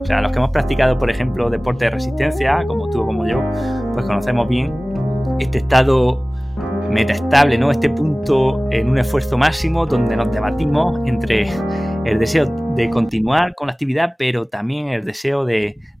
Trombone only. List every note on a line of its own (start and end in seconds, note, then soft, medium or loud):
0.09 0.40 C4 medium
1.93 2.13 C4 medium
2.12 2.37 D#4 medium
2.35 2.56 G4 medium
2.54 2.71 G#4 medium
2.69 2.84 A#4 medium
2.82 2.97 G#4 medium
2.95 3.18 G4 medium
3.16 3.40 F4 medium
3.39 3.63 D#4 medium
3.62 3.82 C4 medium
3.80 4.01 A#3 medium
4.00 4.21 G3 medium
4.19 4.45 G#3 medium
4.43 4.61 C3 medium
4.59 4.84 D#3 medium
4.82 5.06 G3 medium
5.05 5.26 G#3 medium
5.26 5.42 C4 medium
6.69 7.22 G#3 medium
7.21 7.47 C4 medium
7.46 7.99 A#3 medium
8.04 9.61 G#3 medium
9.90 10.45 G#3 medium
10.43 10.73 C4 medium
10.71 11.30 A#3 medium
11.28 12.07 G3 medium
12.08 12.37 G#3 medium
12.35 13.09 A#3 medium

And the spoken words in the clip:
O sea, los que hemos practicado, por ejemplo, deporte de resistencia, como tú o como yo, pues conocemos bien este estado metaestable, ¿no? Este punto en un esfuerzo máximo donde nos debatimos entre el deseo de continuar con la actividad, pero también el deseo de,